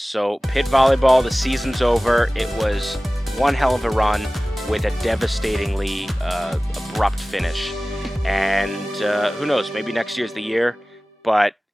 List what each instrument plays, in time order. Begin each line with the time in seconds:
0.44 string section B2 D3 G3 D4 G4, synth pluck G3, soft synth lead B4, supersaw synth B4 G5, kick, closed hi-hat, ride, tambourine
0.55 closed hi-hat
0.65 analog synth bass G1, synth pluck G3, open hi-hat, ride, tambourine
0.76 analog synth bass G1, synth pluck B3, supersaw synth B4 G5, closed hi-hat, tambourine
0.87 soft synth lead B4, kick, clap, closed hi-hat, ride, tambourine
0.98 analog synth bass G1, synth pluck D4, closed hi-hat
1.09 synth pluck G3, supersaw synth D5 F#5, open hi-hat, ride, tambourine
1.20 analog synth bass G1, closed hi-hat, tambourine
1.31 synth pluck G3, kick, closed hi-hat, ride, tambourine
1.41 synth pluck B3, supersaw synth G4 E5, closed hi-hat
1.52 analog synth bass G1, open hi-hat, ride, tambourine
1.63 analog synth bass G1, synth pluck D4, closed hi-hat, tambourine
1.74 synth pluck G3, supersaw synth D5 F#5, kick, clap, closed hi-hat, ride, tambourine
1.85 closed hi-hat
1.96 analog synth bass G2, synth pluck G3, open hi-hat, ride, tambourine
2.07 analog synth bass G1, synth pluck B3, supersaw synth G4 E5, closed hi-hat, tambourine
2.18 kick, closed hi-hat, ride, tambourine
2.29 synth pluck D4, closed hi-hat
2.39 analog synth bass G1, synth pluck G3, supersaw synth G4 E5, soft synth lead B4, open hi-hat, ride, tambourine
2.50 analog synth bass G1, closed hi-hat, tambourine
2.61 synth pluck G3, kick, clap, closed hi-hat, ride, tambourine
2.72 analog synth bass G1, synth pluck B3, supersaw synth G4 E5, closed hi-hat
2.83 open hi-hat, ride, tambourine
2.94 analog synth bass G1, synth pluck D4, closed hi-hat, tambourine
3.05 synth pluck G3, supersaw synth B4 D5, kick, closed hi-hat, ride, tambourine
3.16 closed hi-hat
3.26 analog synth bass G1, synth pluck G3, supersaw synth B4 G5, open hi-hat, ride, tambourine
3.37 analog synth bass G1, synth pluck B3, closed hi-hat, tambourine
3.48 soft synth lead G4, kick, clap, closed hi-hat, ride, tambourine
3.59 synth pluck D4, supersaw synth B4 G5, closed hi-hat
3.70 analog synth bass G2, synth pluck G3, open hi-hat, ride, tambourine
3.81 analog synth bass G1, closed hi-hat, tambourine
3.92 string section A2 F#3 F#4, synth pluck F#3, soft synth lead A4, supersaw synth D5 F#5, kick, closed hi-hat, ride, tambourine
4.03 synth pluck A3, closed hi-hat
4.14 analog synth bass D2, open hi-hat, ride, tambourine
4.24 analog synth bass D2, synth pluck D4, supersaw synth D5 F#5, closed hi-hat, tambourine
4.35 synth pluck F#3, soft synth lead A4, kick, clap, closed hi-hat, ride, tambourine
4.46 analog synth bass D2, closed hi-hat
4.57 synth pluck F#3, supersaw synth C5 E5, open hi-hat, ride, tambourine
4.68 analog synth bass D2, synth pluck A3, tambourine
4.79 kick, closed hi-hat, ride, tambourine
4.89 synth pluck D4, supersaw synth F#4 D5, closed hi-hat
5.00 analog synth bass D2, synth pluck F#3, open hi-hat, ride, tambourine
5.11 analog synth bass D2, closed hi-hat, tambourine
5.22 synth pluck F#3, supersaw synth C5 E5, kick, clap, closed hi-hat, ride, tambourine
5.33 synth pluck A3, closed hi-hat
5.44 analog synth bass D1, open hi-hat, ride, tambourine
5.55 analog synth bass D2, synth pluck D4, supersaw synth B4 D5, tambourine
5.66 string section C3 E3 G3 E4 G4, kick, closed hi-hat, ride, tambourine
5.76 closed hi-hat, tambourine
5.87 open hi-hat, ride, tambourine
5.98 closed hi-hat, tambourine
6.09 kick, clap, closed hi-hat, ride, tambourine
6.20 closed hi-hat, tambourine
6.31 open hi-hat, ride, tambourine
6.42 tambourine
6.53 kick, closed hi-hat, ride, tambourine
6.63 closed hi-hat
6.74 open hi-hat, ride, tambourine
6.85 closed hi-hat, tambourine
6.96 kick, clap, closed hi-hat, ride, tambourine
7.07 closed hi-hat, tambourine
7.18 open hi-hat, ride, tambourine
7.29 closed hi-hat, tambourine
7.39 analog synth bass G1, string section D3 G3 B3 G4 B4, synth pluck G3, soft synth lead G4, supersaw synth D5, kick, crash
8.05 snare
8.16 kick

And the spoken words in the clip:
So, Pitt volleyball, the season's over. It was one hell of a run with a devastatingly uh, abrupt finish. And uh, who knows? Maybe next year's the year. But